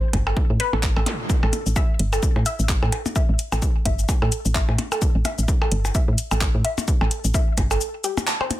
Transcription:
0.13 0.33 G1 medium
0.13 kick medium
0.13 closed hi-hat loud
0.13 percussion blips medium
0.27 0.29 A4 medium
0.27 percussion blips medium
0.37 kick loud
0.50 0.58 A2 medium
0.60 0.66 B4 loud
0.60 closed hi-hat medium
0.73 0.91 A1 medium
0.73 0.76 A4 medium
0.73 percussion blips medium
0.83 kick loud
0.83 clap loud
0.96 1.04 A1 medium
0.96 0.99 A4 medium
0.96 percussion blips medium
1.06 closed hi-hat medium
1.06 zap medium
1.06 percussion blips medium
1.30 kick loud
1.30 cabasa soft
1.43 1.51 A1 loud
1.43 1.45 A4 medium
1.43 percussion blips medium
1.53 closed hi-hat medium
1.53 percussion blips medium
1.53 cabasa soft
1.66 1.74 A1 medium
1.66 cabasa soft
1.76 1.82 E5 medium
1.76 kick loud
1.76 cabasa soft
1.76 percussion blips medium
1.99 2.19 G1 medium
1.99 closed hi-hat medium
2.13 2.15 A4 medium
2.13 cabasa soft
2.13 percussion blips medium
2.23 kick loud
2.23 cabasa soft
2.36 2.44 A2 loud
2.36 percussion blips medium
2.46 2.52 E5 medium
2.46 closed hi-hat medium
2.46 cabasa soft
2.59 2.77 A1 medium
2.59 cabasa soft
2.69 kick loud
2.69 clap medium
2.69 cabasa soft
2.83 2.90 A2 medium
2.83 2.85 A4 medium
2.83 percussion blips medium
2.92 closed hi-hat medium
2.92 percussion blips medium
3.06 percussion blips medium
3.06 cabasa soft
3.16 3.22 E5 medium
3.16 kick loud
3.16 cabasa medium
3.29 3.37 A1 medium
3.39 closed hi-hat medium
3.39 cabasa soft
3.52 3.60 A1 medium
3.52 3.54 A4 medium
3.52 cabasa soft
3.52 percussion blips medium
3.62 kick loud
3.62 cabasa soft
3.85 4.05 G1 medium
3.85 3.91 E5 medium
3.85 kick medium
3.85 closed hi-hat medium
3.99 cabasa soft
4.09 kick loud
4.09 cabasa soft
4.09 percussion blips medium
4.22 4.30 A2 medium
4.22 4.24 A4 medium
4.22 percussion blips medium
4.32 closed hi-hat medium
4.32 cabasa soft
4.45 4.63 A1 medium
4.45 cabasa soft
4.55 4.61 E5 medium
4.55 kick loud
4.55 clap medium
4.55 cabasa soft
4.69 4.76 A2 medium
4.69 percussion blips medium
4.78 closed hi-hat medium
4.78 percussion blips medium
4.92 4.94 A4 medium
4.92 cabasa soft
4.92 percussion blips medium
5.02 kick loud
5.02 cabasa medium
5.15 5.23 A1 medium
5.25 5.31 E5 medium
5.25 closed hi-hat medium
5.25 percussion blips medium
5.25 cabasa soft
5.25 percussion blips medium
5.38 5.46 A1 medium
5.38 cabasa soft
5.48 kick loud
5.48 cabasa medium
5.62 5.64 A4 medium
5.62 percussion blips medium
5.71 5.91 G1 medium
5.71 closed hi-hat medium
5.85 cabasa soft
5.85 percussion blips medium
5.95 6.01 E5 medium
5.95 kick loud
5.95 cabasa medium
6.08 6.16 A2 medium
6.18 closed hi-hat medium
6.18 cabasa soft
6.31 6.49 A1 medium
6.31 6.33 A4 medium
6.31 cabasa soft
6.31 percussion blips medium
6.41 kick loud
6.41 clap loud
6.41 cabasa medium
6.41 percussion blips medium
6.55 6.63 A2 medium
6.64 6.70 E5 medium
6.64 closed hi-hat medium
6.78 percussion blips medium
6.78 cabasa soft
6.88 kick loud
6.88 cabasa medium
7.01 7.09 A1 loud
7.01 7.03 A4 medium
7.01 percussion blips medium
7.11 closed hi-hat medium
7.11 cabasa soft
7.24 7.32 A1 medium
7.24 cabasa soft
7.34 7.40 E5 medium
7.34 kick loud
7.34 cabasa medium
7.58 7.77 G1 medium
7.58 kick medium
7.58 closed hi-hat medium
7.58 cabasa soft
7.58 percussion blips medium
7.71 7.73 A4 medium
7.71 cabasa soft
7.71 percussion blips medium
7.81 cabasa medium
8.04 8.08 G4 medium
8.04 closed hi-hat medium
8.04 cabasa medium
8.17 percussion blips medium
8.17 cabasa soft
8.17 percussion blips medium
8.27 8.31 A5 medium
8.27 clap loud
8.27 cabasa medium
8.41 8.44 C5 loud
8.41 percussion blips medium
8.51 closed hi-hat medium
8.51 percussion blips medium
8.51 cabasa soft

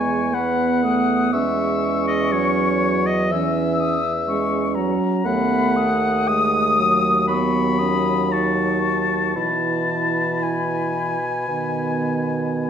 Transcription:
0.00 1.29 E2 medium
0.00 0.36 G#3 soft
0.00 0.34 B3 soft
0.00 0.36 G#5 medium
0.00 0.36 C#6 medium
0.34 0.85 B3 medium
0.34 1.35 B3 medium
0.34 1.32 F#5 medium
0.34 0.83 B5 medium
0.84 1.33 A3 medium
0.84 1.35 D#6 medium
1.33 4.94 E2 medium
1.33 2.34 G#3 soft
1.33 3.15 C#4 medium
1.33 2.05 E5 medium
1.33 3.08 C#6 medium
2.08 2.33 D#5 medium
2.32 3.33 F#3 medium
2.32 3.08 C#5 medium
3.06 3.33 D#5 medium
3.31 4.02 E3 medium
3.31 4.00 C#4 medium
3.31 4.76 E5 medium
3.31 3.81 E6 medium
3.80 4.11 D#6 medium
4.28 4.78 G#3 medium
4.28 5.27 C#4 medium
4.28 4.76 C#6 medium
4.75 5.27 F#3 medium
4.75 5.28 A#5 medium
5.24 9.32 D#2 medium
5.24 6.31 A3 medium
5.24 5.78 B3 medium
5.24 6.30 F#5 medium
5.24 5.78 B5 medium
5.76 7.30 A3 soft
5.76 7.31 D#6 medium
6.28 6.81 G#3 medium
6.28 7.27 D#6 medium
6.79 9.36 F#3 medium
7.28 7.80 B3 soft
7.28 8.34 B5 medium
7.28 7.81 C#6 medium
7.79 8.33 C#4 soft
7.79 8.31 D#6 medium
8.32 9.35 D#4 soft
8.32 9.36 A5 medium
8.32 9.38 C#6 medium
9.36 11.45 B2 soft
9.36 11.16 E3 soft
9.36 11.16 E4 soft
9.36 10.44 A5 medium
9.36 12.70 B5 medium
10.43 12.70 G#5 medium
11.48 12.70 B2 soft
11.48 12.70 D#3 soft
11.48 12.70 B3 soft

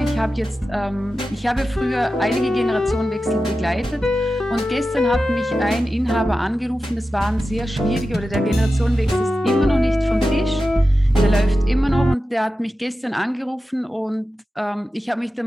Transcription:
0.00 0.57 C2 medium
0.00 1.06 B3 medium
0.00 0.44 D4 medium
0.00 1.06 D4 medium
0.00 1.07 E4 medium
0.00 1.07 G4 medium
0.06 snare medium
0.06 hi-hat pedal medium
0.44 snare soft
0.62 1.52 G1 medium
0.62 brush sweep soft
1.18 snare medium
1.18 hi-hat pedal soft
1.56 1.73 G#1 medium
1.56 snare soft
1.75 2.84 A1 medium
1.75 2.16 G4 medium
1.75 brush sweep soft
2.13 2.84 B3 medium
2.13 2.84 C4 medium
2.13 2.84 E4 medium
2.13 2.37 E4 medium
2.13 2.84 G4 medium
2.31 snare medium
2.31 hi-hat pedal medium
2.35 2.74 F#4 medium
2.72 2.93 G4 medium
2.88 3.78 D2 medium
2.88 3.46 A4 medium
2.88 brush sweep soft
3.26 3.97 A3 medium
3.26 3.97 C4 medium
3.26 3.97 D#4 medium
3.26 3.97 F#4 medium
3.45 snare medium
3.45 hi-hat pedal medium
3.83 3.99 A1 medium
3.83 snare soft
4.01 5.10 G1 medium
4.01 4.37 B4 medium
4.01 brush sweep soft
4.40 4.60 G4 medium
4.57 4.95 A4 medium
4.57 snare medium
4.57 hi-hat pedal medium
4.97 5.18 B4 medium
5.13 6.22 D2 medium
5.13 5.71 C5 medium
5.13 brush sweep soft
5.51 5.68 A3 medium
5.51 5.68 B3 medium
5.51 5.68 D4 medium
5.51 5.68 E4 medium
5.70 snare medium
5.70 hi-hat pedal medium
6.08 6.24 A3 medium
6.08 6.25 C4 medium
6.08 6.25 E4 medium
6.08 6.25 F4 medium
6.08 snare soft
6.26 7.34 D2 medium
6.26 brush sweep soft
6.83 snare medium
6.83 hi-hat pedal medium
7.21 kick medium
7.21 snare soft
7.38 8.28 G1 medium
7.38 mid tom soft
7.58 mid tom soft
7.76 7.94 A3 medium
7.76 7.94 B3 medium
7.76 7.94 D4 medium
7.76 7.94 F4 medium
7.76 mid tom medium
7.96 hi-hat pedal soft
7.96 high tom medium
8.14 high tom medium
8.33 8.50 C3 medium
8.33 8.50 G3 medium
8.33 8.51 B3 medium
8.33 8.50 D4 medium
8.33 8.50 E4 medium
8.33 muted upright bass stroke soft
8.33 floor tom medium
8.51 9.04 C2 medium
8.51 brush sweep soft
8.51 kick medium
8.51 crash medium
9.06 9.59 G2 medium
9.06 snare medium
9.06 hi-hat pedal medium
9.12 9.45 F#4 medium
9.46 9.62 G3 medium
9.46 9.62 B3 medium
9.46 9.62 C4 medium
9.46 9.63 D4 medium
9.46 9.63 E4 medium
9.46 9.69 G4 medium
9.46 snare soft
9.63 10.72 G1 medium
9.63 brush sweep soft
9.68 10.25 E4 medium
10.21 10.54 G3 medium
10.21 10.55 B3 soft
10.21 10.55 C4 medium
10.21 10.55 D4 medium
10.21 10.63 D#4 medium
10.21 10.55 E4 medium
10.21 snare medium
10.21 hi-hat pedal medium
10.59 10.78 E4 medium
10.59 snare soft
10.76 11.85 F#1 medium
10.76 brush sweep soft
11.15 11.86 F#3 medium
11.15 11.86 A3 medium
11.15 11.86 C#4 medium
11.15 11.86 E4 medium
11.15 11.86 G#4 medium
11.15 snare medium
11.34 snare medium
11.34 hi-hat pedal soft
11.88 12.15 F1 medium
11.88 12.15 F4 medium
11.88 brush sweep soft

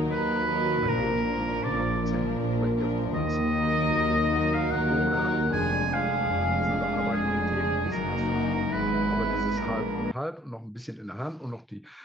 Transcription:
0.00 0.90 D#3 soft
0.00 0.47 F#3 soft
0.00 0.46 D#4 soft
0.00 0.90 D#4 soft
0.00 0.47 A#4 soft
0.00 0.90 F#5 soft
0.10 0.78 D#2 soft
0.10 0.90 B4 medium
0.10 0.90 D#5 soft
0.48 0.87 F#3 soft
0.48 0.87 D#4 soft
0.48 2.38 A#4 soft
0.48 0.86 A#4 soft
0.86 1.55 A#1 medium
0.86 1.98 A#2 soft
0.86 3.17 A#2 soft
0.86 1.55 A#2 medium
0.86 1.25 F3 soft
0.86 1.22 D4 soft
0.86 1.25 A#4 soft
0.86 1.65 A#4 medium
1.23 2.01 F3 soft
1.23 5.15 A#3 soft
1.23 2.00 D4 soft
1.23 2.01 A#4 soft
1.64 2.31 A#1 medium
1.64 2.31 A#2 soft
1.64 2.75 F4 soft
1.64 2.02 D5 medium
2.02 2.77 F3 soft
2.02 2.73 D4 soft
2.02 2.76 A#4 soft
2.02 3.17 D5 soft
2.39 3.06 A#1 medium
2.39 3.05 A#2 medium
2.39 3.91 A#4 soft
2.75 3.14 F3 soft
2.75 3.12 D4 soft
2.75 3.17 F4 soft
2.75 3.14 A#4 soft
3.13 3.84 D#2 medium
3.13 4.28 D#3 soft
3.13 5.55 D#3 soft
3.13 4.55 D#5 medium
3.51 4.33 F#3 soft
3.51 4.31 D#4 soft
3.51 5.54 D#4 soft
3.51 4.32 A#4 medium
3.92 4.63 D#2 medium
3.92 4.63 D#2 soft
3.92 5.10 A#4 soft
4.32 5.11 F#3 soft
4.32 5.10 D#4 soft
4.32 5.11 A#4 soft
4.32 5.55 F#5 soft
4.54 4.72 F5 medium
4.70 5.43 D#2 medium
4.70 5.55 D#5 soft
4.70 5.51 F#5 medium
5.11 5.52 F#3 soft
5.11 5.51 D#4 soft
5.11 5.55 A#4 soft
5.11 5.51 A#4 soft
5.50 6.22 F1 medium
5.50 7.95 F2 soft
5.50 6.22 F2 soft
5.50 5.90 G#3 soft
5.50 5.90 D4 soft
5.50 5.91 G#4 soft
5.50 5.95 G#5 medium
5.90 7.95 G#3 soft
5.90 6.70 G#3 soft
5.90 6.69 D4 soft
5.90 6.70 G#4 soft
5.90 7.14 F5 medium
6.30 7.03 F1 medium
6.30 7.02 F2 soft
6.30 7.10 G#4 soft
6.70 7.51 G#3 soft
6.70 7.50 D4 soft
6.70 7.51 G#4 soft
6.70 7.95 D5 soft
7.11 7.83 F1 soft
7.11 7.83 F2 medium
7.11 7.95 G#4 soft
7.11 7.91 G#4 medium
7.51 7.93 G#3 soft
7.51 7.95 D4 soft
7.51 7.92 D4 soft
7.51 7.92 G#4 soft
7.91 8.70 F#1 soft
7.91 8.76 F#2 soft
7.91 8.70 F#2 soft
7.91 8.70 A#3 soft
7.91 8.70 D#4 soft
7.91 8.70 F#4 soft
7.91 8.74 A#4 medium
8.32 8.77 D#4 soft
8.32 8.77 F#4 soft
8.72 9.59 G#1 soft
8.72 9.62 G#2 soft
8.72 9.59 G#2 soft
8.72 9.59 G#3 soft
8.72 9.59 B3 soft
8.72 9.58 E4 soft
8.72 9.58 B4 medium
9.15 10.02 B3 soft
9.15 9.62 E4 soft
9.57 10.12 A#1 soft
9.57 10.12 A#2 soft
9.57 10.12 G#3 soft
9.57 10.12 B3 soft
9.57 10.12 D4 soft
9.57 10.12 A#4 soft
10.03 10.12 B3 soft
10.03 10.12 D4 soft

